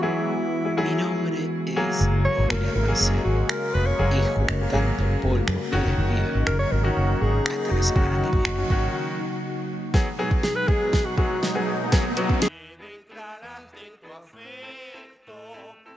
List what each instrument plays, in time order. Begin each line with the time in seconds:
Already playing: analog synth pad E3 G#3 B3 F#4
0.02 grand piano F#3 E4 G#4, alto saxophone E4
0.65 grand piano E4 G#4
0.77 grand piano F#3 E4 G#4
1.76 analog synth pad C#3 G#3 A#3, grand piano F#3 A#3 G#4
2.00 fretless electric bass F#1
2.25 alto saxophone C#5
2.38 fretless electric bass G#1
2.50 fretless electric bass F#1, alto saxophone A#4, finger snap
2.75 fretless electric bass G#1, grand piano A#3 E4, alto saxophone A#4
2.88 grand piano F#3 A#3 G#4
3.00 fretless electric bass F#1, alto saxophone G#4
3.24 fretless electric bass G#1, alto saxophone F#4
3.49 alto saxophone A#4, finger snap
3.74 fretless electric bass F1, alto saxophone B4
3.86 alto saxophone C#5
3.99 fretless electric bass F#1, grand piano F#3 A#3 G#4
4.36 fretless electric bass G#1
4.49 fretless electric bass F#1, finger snap
4.61 grand piano A#3 G#4
4.73 fretless electric bass G#1, grand piano F#3 A#3 G#4
4.98 fretless electric bass F#1
5.23 fretless electric bass F#1
5.48 fretless electric bass F#2, finger snap
5.72 fretless electric bass F#1, grand piano D#3 C#4 F#4, analog synth pad F#3 D#4
5.85 fretless electric bass F1
5.97 fretless electric bass F#1
6.35 fretless electric bass G#1
6.47 fretless electric bass F#1, alto saxophone A#4, finger snap
6.59 alto saxophone C#5
6.72 fretless electric bass G#1, grand piano C#4 F#4, alto saxophone A#4
6.84 grand piano D#3 C#4 F#4, alto saxophone F#4
6.97 fretless electric bass F#1
7.21 fretless electric bass G#1, alto saxophone G#4
7.46 finger snap
7.71 fretless electric bass F1, alto saxophone F#4
7.96 fretless electric bass F#1, grand piano D#3 C#4 F#4, kick
8.33 fretless electric bass G#1, kick
8.45 fretless electric bass F#1, finger snap
8.58 grand piano C#4 F#4
8.70 fretless electric bass G#1, grand piano D#3 C#4 F#4, kick
9.94 analog synth pad B2 F#3 G#3 D#4, grand piano F#3 B3 G#4, kick, snare, riser
10.18 grand piano F#3 B3 G#4
10.31 kick
10.43 alto saxophone G#4, snare
10.56 alto saxophone B4
10.68 grand piano F#3 B3 G#4, alto saxophone G#4, kick
10.93 kick, snare
11.05 alto saxophone F#4
11.17 grand piano F#3 B3 G#4, alto saxophone F#4, kick
11.43 snare
11.55 grand piano F#3 B3 G#4
11.92 grand piano F#3 B3 G#4, analog synth pad A#3, kick, snare, closed hi-hat
12.17 grand piano F#3 B3 F#4, closed hi-hat
12.29 kick
12.42 alto saxophone G#4, snare, closed hi-hat